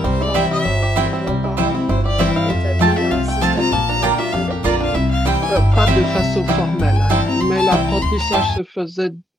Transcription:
Already playing: C4 E4 G4
0.04 C2 C3 G3 C5
0.21 E4 D5
0.34 E3 G3 C4 E4 C5 E5 G5
0.51 G3 E5
0.65 G1 G2 C4
0.83 G4
0.96 E3 G3 C4 E4 C5 G5
1.13 C4
1.27 C2 C3 G3
1.44 E4
1.57 E3 G3 C4 E4 C5 G5
1.74 C4 E4
1.88 G1 G2 E4 C5
2.05 G4 D5
2.18 E3 G3 C4 E4 C5 E5 G5
2.36 E4 F5
2.49 F2 F4 E5
2.79 F3 A3 C4 F4 C5 G5 A5
2.96 F3 C4 F4 E5
3.11 C2 C3 F4 F5
3.27 A3 G5
3.41 F3 A3 C4 F4 C5 A5
3.57 C4 F4 A#5
3.72 A#1 A#2 A#3 A5
3.89 D4 A#5
4.02 D3 A#3 D4 F4 D5 G5 A#5
4.18 A#3 D4 F4 E5
4.32 A1 F2 D4 F5
4.50 G4 A#4
4.63 A#1 D3 A#3 D4 F4 D5 A#5
4.80 D4 F5
4.94 C2 C3 E4 E5
5.11 F5
5.25 E3 G3 C4 E4 C5 G5
5.42 E3 G#5
5.56 G1 G2 E4 G5
5.73 G3 F5
5.86 E3 G3 C4 E4 C5 E5 G5
6.04 E4 E5
6.17 C2 C3
6.48 E3 G3 C4 E4 C5 G5
6.79 G1 G2 G5
6.96 G#5
7.09 E3 G3 C4 E4 C5 G5 A5
7.26 C4 E4 A#5
7.40 C2 C3 C6
7.57 A5
7.71 C2 E3 G3 C4 E4 C5 G5
7.87 C4 E4 A#5
8.02 D2 A2 C6
8.18 A#5
8.32 E2 G2 G3 C4 E4 C5 G5 A5
8.49 G#5

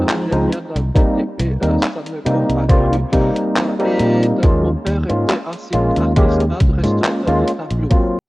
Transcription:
Already playing: F3 G#3 C4 D#4
0.09 clap, closed hi-hat
0.31 C#2 F3 G#3 C4 D#4, closed hi-hat
0.53 closed hi-hat
0.76 C2, closed hi-hat
0.95 G3 A#3 C4 D#4, kick, closed hi-hat
1.39 C2, closed hi-hat
1.61 D#2 G3 A#3 C4 D#4, closed hi-hat
1.83 clap, closed hi-hat
2.06 closed hi-hat
2.25 C3 G3 A#3 C4 D#4, closed hi-hat
2.49 C2, closed hi-hat
2.68 G3 A#3 C4 F4, kick, closed hi-hat
2.93 closed hi-hat
3.12 C3 G3 A#3 C4 D#4, kick, closed hi-hat
3.36 closed hi-hat
3.56 clap, closed hi-hat
3.79 G3 A#3 C4 D#4, closed hi-hat
3.99 A#2, closed hi-hat
4.23 closed hi-hat
4.43 D#2 G#3 A#3 C#4 F4, kick, closed hi-hat
4.87 D#2, closed hi-hat
5.09 G#2 G#3 A#3 C#4 F4, closed hi-hat
5.30 clap, closed hi-hat
5.53 closed hi-hat
5.73 A#1 G#3 A#3 C#4 F4, closed hi-hat
5.96 D#2, closed hi-hat
6.16 G#3 A#3 C#4 G4, kick, closed hi-hat
6.40 closed hi-hat
6.60 C#2, kick, closed hi-hat
6.83 G#2 G#3 A#3 C#4 F4, closed hi-hat
7.04 clap, closed hi-hat
7.27 D#2 G#3 A#3 C#4 F4, closed hi-hat
7.48 closed hi-hat
7.71 A#1, closed hi-hat
7.90 F#3 A#3 C4 F4, kick, closed hi-hat

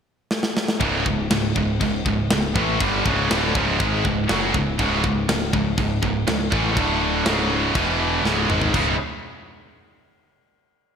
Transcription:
0.31 snare
0.43 snare
0.57 snare
0.68 snare
0.80 C#1 C#2 G#2 C#3, kick, crash
1.05 C#1 C#2 G#2, kick
1.30 C#1 C#2 G#2, snare, crash
1.56 C#1 C#2 G#2, kick
1.80 C#1 C#2 G#2, kick, crash
2.05 C#1 C#2 G#2, kick
2.30 C#1 C#2 G#2, snare, crash
2.54 A1 A2 E3 A3, kick
2.80 G1 G2 D3 G3, kick, crash
3.05 C#1 C#2 G#2 C#3, kick
3.30 D1 D2 A2 D3, snare, crash
3.54 C#1 C#2 G#2 C#3, kick
3.78 G#1 G#2 D#3 G#3, kick, crash
4.03 C#1 C#2 G#2, kick
4.28 F#1 F#2 C#3 F#3, snare, crash
4.54 C#1 C#2 G#2, kick
4.78 C#1 C#2 G#2 C#3, kick, crash
5.03 C#1 C#2 G#2, kick
5.29 C#1 C#2 G#2, snare, crash
5.53 C#1 C#2 G#2, kick
5.77 C#1 C#2 G#2, kick, crash
6.02 C#1 C#2 G#2, kick
6.27 C#1 C#2 G#2, snare, crash
6.51 A1 A2 E3 A3, kick
6.76 D1 D2 A2 D3, kick, crash
7.25 C#1 C#2 G#2 C#3, snare, crash
7.75 E1 E2 B2 E3, kick, crash
8.23 C#1 C#2 G#2 C#3, snare
8.48 G#1 G#2 D#3 G#3, mid tom
8.61 floor tom
8.73 C#1 C#2 G#2 C#3 G#3 E4, kick, floor tom, china

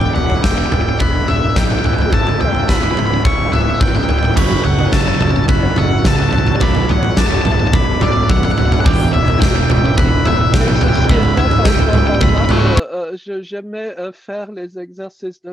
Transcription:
Already playing: E2 B3 E4 G4 D5 G5 D6
0.01 floor tom
0.15 E1 B2 F#5, floor tom
0.30 floor tom
0.43 E1 E3 G5 E6, kick, snare
0.51 G5
0.58 G5
0.66 G5
0.72 E1 B3 G5, floor tom, mid tom
0.81 G5
0.89 G5
0.99 E1 E4 B5 F#6, kick, floor tom
1.27 E1 B3 E5 E6, mid tom
1.56 B1 G3 G5, kick, snare
1.64 G5
1.70 G5, mid tom
1.79 G5
1.84 B0 E3 G5 F#6, floor tom
1.94 G5
1.98 G5, floor tom
2.12 C#1 C#2 C#5 A5 E6, kick, floor tom
2.27 floor tom
2.40 B0 G#2 G5, floor tom
2.55 floor tom
2.68 C#1 C#3 B5 E6, kick, snare
2.76 B5
2.83 B5, floor tom
2.91 B5
2.96 C#1 B3 B5, floor tom, mid tom
3.06 B5
3.14 B5
3.24 C#1 C#4 C#6 E6, kick, floor tom
3.52 C#1 B3 E5 F#6, floor tom, mid tom
3.80 C#1 E3 G5, kick
3.88 G5
3.95 G5, mid tom
4.04 G5
4.08 C#1 C#3 G5 G6, floor tom
4.19 G5
4.23 G5, floor tom, mid tom
4.36 F#1 F#2 C#3 F#3 C#4 F#4 B5 C#6, kick, floor tom, crash
4.51 floor tom
4.64 F#1 F#2 C#3 F#5, floor tom
4.79 floor tom
4.92 F#1 F#2 C#3 F#3 A5 E6, kick, snare
5.01 A5
5.08 A5
5.15 A5
5.21 F#1 F#2 C#3 C#4 A5, floor tom, mid tom
5.31 A5
5.36 A5
5.48 F#1 F#2 C#3 F#4 B5 F#6, kick, floor tom
5.76 F#1 F#2 C#3 C#4 F#5 E6, mid tom
6.04 C#2 F#2 C#3 B3 A5, kick, snare
6.16 A5, mid tom
6.23 A5
6.31 A#1 F#2 C#3 F#3 A5 F#6, floor tom
6.39 A5
6.46 A5, floor tom
6.56 A5
6.60 B0 B1 F#2 B2 A3 D4 B4 B5 D6, kick, floor tom
6.75 floor tom
6.89 A1 B1 F#2 F#5, floor tom
7.03 floor tom
7.17 B0 B1 F#2 B2 A5 D6, kick, snare
7.27 A5
7.31 floor tom
7.35 A5
7.42 B1 F#2 A3 A5, floor tom, mid tom
7.46 B0
7.52 A5
7.60 A5
7.67 A5
7.73 B0 B1 F#2 D4 B5 D6, kick, floor tom
8.01 B0 B1 F#2 A3 D5 E6, floor tom, mid tom
8.29 B0 B1 F#2 F#3 F#5, kick
8.37 F#5
8.43 F#5, mid tom
8.51 F#5
8.58 D1 B1 F#2 B2 F#5 F#6, floor tom
8.66 F#5
8.72 F#5, floor tom, mid tom
8.80 F#5
8.85 E1 E2 B2 E3 G3 E4 G5 D6, kick, floor tom
9.00 floor tom
9.13 E1 E2 B2 E5, floor tom
9.28 floor tom
9.41 E1 E2 B2 E3 G5 E6, kick, snare
9.48 G5
9.56 G5
9.63 G5
9.70 E1 E2 B2 B3 G5, floor tom, mid tom
9.79 G5
9.86 G5
9.97 E1 E2 B2 E4 B5 F#6, kick, floor tom
10.25 E1 E2 B2 B3 E5 E6, mid tom
10.53 B1 E2 B2 G3 G5, kick, snare
10.62 G5
10.68 G5, mid tom
10.76 G5
10.81 C1 E2 B2 E3 G5 F#6, floor tom
10.89 G5
10.95 G5, floor tom
11.04 G5
11.09 C#1 C#2 G#2 C#3 C#4 E4 B5 E6, kick, floor tom
11.23 floor tom
11.37 B0 C#2 G#2 E5, floor tom
11.51 floor tom
11.65 C#1 C#2 G#2 C#3 G5 E6, kick, snare
11.75 G5
11.79 floor tom
11.83 G5
11.90 B3 G5, floor tom, mid tom
11.94 C#1 C#2 G#2
11.99 G5
12.07 G5
12.15 G5
12.21 C#1 C#2 G#2 C#4 B5 E6, kick, floor tom
12.29 B5
12.38 B5
12.45 B5, floor tom, mid tom
12.49 C#1 C#2 G#2 B3 C#5 B5 F#6
12.60 B5
12.67 B5

